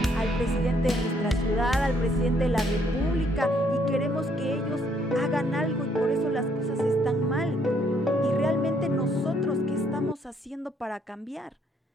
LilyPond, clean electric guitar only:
\new Staff \with { instrumentName = "Clean electric guitar" } { \time 4/4 \key a \major \tempo 4 = 71 e16 b16 gis16 e'16 b16 gis16 b16 e'16 e16 b16 gis16 e'16 b16 gis16 b16 e'16 | a,8 cis'8 e'8 a8 cis'8 a8 e'8 a8 | a,8 cis'8 fis'8 a8 cis'8 a8 fis'8 a8 | }